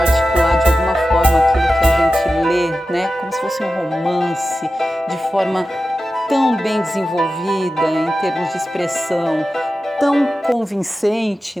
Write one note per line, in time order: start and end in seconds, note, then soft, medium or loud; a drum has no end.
0.00 0.92 C5 medium
0.00 0.91 E5 medium
0.06 0.36 E4 medium
0.06 0.37 A4 medium
0.06 0.36 C5 medium
0.06 0.35 E5 medium
0.06 0.37 A5 medium
0.06 bombo low medium
0.06 shaker loud
0.36 0.50 E4 medium
0.36 0.50 C5 medium
0.36 0.51 E5 medium
0.36 0.49 A5 medium
0.36 bombo rim medium
0.36 bombo low medium
0.36 shaker medium
0.50 0.64 E4 soft
0.50 0.64 C5 medium
0.50 0.64 A5 medium
0.50 bombo low medium
0.64 0.94 E4 medium
0.64 0.95 A4 medium
0.64 0.94 C5 medium
0.64 0.93 E5 medium
0.64 0.94 A5 loud
0.64 bombo low medium
0.64 shaker medium
0.94 1.10 E4 medium
0.94 1.80 B4 medium
0.94 1.09 C5 medium
0.94 1.10 E5 medium
0.94 1.50 E5 medium
0.94 1.09 A5 medium
0.94 bombo rim medium
1.10 1.23 E4 soft
1.10 1.23 C5 soft
1.10 1.24 A5 soft
1.10 bombo low medium
1.23 1.53 E4 medium
1.23 1.54 G4 medium
1.23 1.53 B4 medium
1.23 1.52 E5 medium
1.23 1.54 G5 medium
1.23 bombo low medium
1.23 shaker loud
1.54 1.69 E4 medium
1.54 1.68 B4 medium
1.54 1.69 E5 medium
1.54 1.67 G5 medium
1.54 1.71 G5 loud
1.54 bombo rim medium
1.54 bombo low medium
1.68 1.82 E4 soft
1.68 1.82 B4 medium
1.68 2.13 E5 medium
1.68 1.82 G5 medium
1.68 bombo low medium
1.83 2.12 E4 medium
1.83 2.13 G4 medium
1.83 2.12 B4 loud
1.83 2.11 E5 medium
1.83 2.13 G5 loud
1.83 bombo low medium
1.83 shaker loud
2.13 2.28 E4 medium
2.13 2.27 B4 medium
2.13 2.45 D5 medium
2.13 2.28 E5 medium
2.13 2.27 G5 medium
2.13 bombo rim medium
2.13 shaker medium
2.28 2.43 E4 soft
2.28 2.43 B4 medium
2.28 2.43 G5 medium
2.28 bombo low medium
2.43 2.73 G4 medium
2.43 2.87 B4 medium
2.43 2.72 B4 medium
2.43 2.72 D5 medium
2.43 2.71 G5 medium
2.43 2.73 B5 medium
2.72 2.87 B4 soft
2.72 2.87 D5 soft
2.72 2.87 G5 soft
2.72 2.86 B5 soft
2.87 3.29 B4 medium
2.87 3.02 B4 soft
2.87 3.02 D5 soft
2.87 3.02 B5 soft
3.02 3.32 G4 medium
3.02 3.31 B4 medium
3.02 3.31 D5 medium
3.02 3.30 G5 medium
3.02 3.31 B5 medium
3.31 3.47 B4 soft
3.31 3.87 C5 medium
3.31 3.46 D5 soft
3.31 3.46 G5 soft
3.31 3.45 B5 medium
3.46 3.61 B4 soft
3.46 3.61 D5 soft
3.46 3.61 B5 soft
3.61 3.90 E4 medium
3.61 3.91 G4 medium
3.61 3.90 C5 medium
3.61 3.90 E5 medium
3.61 3.90 G5 medium
3.90 4.06 E4 medium
3.90 4.05 C5 medium
3.90 4.05 D5 medium
3.90 4.06 E5 medium
3.90 4.04 G5 medium
4.04 4.20 E4 soft
4.04 4.20 C5 soft
4.04 4.19 E5 medium
4.04 4.20 G5 soft
4.19 4.49 E4 medium
4.19 4.50 G4 medium
4.19 4.50 C5 medium
4.19 4.49 E5 medium
4.19 4.61 G5 medium
4.19 4.51 G5 medium
4.50 4.64 E4 soft
4.50 4.64 C5 medium
4.50 4.65 E5 soft
4.50 4.63 G5 medium
4.64 4.79 E4 soft
4.64 4.79 C5 soft
4.64 4.79 G5 soft
4.79 5.08 E4 medium
4.79 5.09 G4 medium
4.79 5.08 B4 medium
4.79 5.07 E5 medium
4.79 5.08 G5 medium
5.09 5.23 E4 medium
5.09 5.23 B4 medium
5.09 5.24 E5 medium
5.09 5.22 G5 medium
5.23 5.38 E4 soft
5.23 5.38 B4 soft
5.23 5.38 G5 soft
5.39 5.68 E4 medium
5.39 5.68 G4 medium
5.39 5.69 B4 medium
5.39 5.52 E5 medium
5.39 5.68 E5 medium
5.39 5.69 G5 medium
5.54 5.68 E5 medium
5.68 5.83 E4 soft
5.68 5.83 B4 soft
5.68 5.83 E5 medium
5.68 5.96 G5 medium
5.68 5.82 G5 medium
5.84 5.98 E4 soft
5.84 5.99 B4 soft
5.84 5.98 G5 soft
5.98 6.27 E4 medium
5.98 6.27 A4 medium
5.98 6.28 C5 medium
5.98 6.26 E5 medium
5.98 6.27 A5 medium
5.98 6.13 A5 medium
6.13 6.27 B5 medium
6.28 6.42 E4 soft
6.28 6.42 A4 soft
6.28 6.43 E5 soft
6.28 6.41 A5 medium
6.28 6.50 A5 medium
6.42 6.57 E4 soft
6.42 6.58 A4 soft
6.42 6.57 A5 soft
6.52 6.60 G5 soft
6.58 6.86 E4 medium
6.58 6.87 A4 medium
6.58 6.87 C5 medium
6.58 6.86 E5 medium
6.58 7.03 E5 medium
6.58 6.87 A5 medium
6.87 7.02 E4 soft
6.87 7.02 A4 medium
6.87 7.02 E5 soft
6.87 7.02 A5 soft
7.03 7.17 E4 soft
7.03 7.18 A4 soft
7.03 7.17 A5 soft
7.17 7.47 G4 medium
7.17 7.46 B4 medium
7.17 7.46 D5 medium
7.17 7.46 G5 medium
7.17 7.47 B5 medium
7.47 7.61 B4 medium
7.47 7.60 D5 medium
7.47 7.62 G5 medium
7.47 7.59 B5 medium
7.60 7.76 B4 soft
7.60 7.76 D5 soft
7.60 7.76 B5 soft
7.76 8.06 G4 medium
7.76 8.05 B4 medium
7.76 8.06 D5 medium
7.76 7.91 E5 medium
7.76 8.05 G5 medium
7.76 8.06 B5 medium
7.93 8.09 E5 medium
8.06 8.21 B4 soft
8.06 8.21 D5 soft
8.06 8.21 G5 soft
8.06 8.39 G5 medium
8.06 8.21 B5 soft
8.22 8.35 B4 soft
8.22 8.35 D5 soft
8.22 8.36 B5 soft
8.35 8.64 E4 medium
8.35 8.65 G4 medium
8.35 8.65 C5 medium
8.35 8.64 E5 medium
8.35 8.65 G5 medium
8.35 8.50 A5 medium
8.51 8.65 G5 medium
8.66 8.79 E4 medium
8.66 8.79 C5 soft
8.66 8.80 E5 soft
8.66 8.82 G5 medium
8.66 8.78 G5 medium
8.79 8.94 E4 soft
8.79 8.94 C5 soft
8.79 9.25 E5 medium
8.79 8.95 G5 soft
8.95 9.24 E4 medium
8.95 9.24 G4 medium
8.95 9.24 C5 medium
8.95 9.23 E5 medium
8.95 9.25 G5 medium
9.25 9.39 E4 soft
9.25 9.39 C5 soft
9.25 9.53 D5 medium
9.25 9.39 E5 soft
9.25 9.38 G5 medium
9.39 9.53 E4 soft
9.39 9.54 C5 soft
9.39 9.54 G5 soft
9.54 9.83 E4 medium
9.54 9.84 G4 medium
9.54 9.83 B4 medium
9.54 9.62 B4 medium
9.54 9.82 E5 medium
9.54 9.83 G5 medium
9.83 9.98 E4 medium
9.83 9.98 B4 soft
9.83 10.12 D5 medium
9.83 9.98 E5 soft
9.83 9.97 G5 medium
9.98 10.12 E4 soft
9.98 10.12 B4 soft
9.98 10.12 G5 soft
10.12 10.42 E4 medium
10.12 10.43 G4 medium
10.12 10.43 B4 medium
10.12 10.41 D5 medium
10.12 10.41 E5 medium
10.12 10.43 G5 medium
10.42 10.52 E4 medium
10.42 10.52 B4 medium
10.42 10.52 E5 medium
10.42 10.52 G5 medium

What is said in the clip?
articular de alguma forma aquilo que a gente lê, né, como se fosse um romance, de forma tão bem desenvolvida em termos de expressão, tão convincente,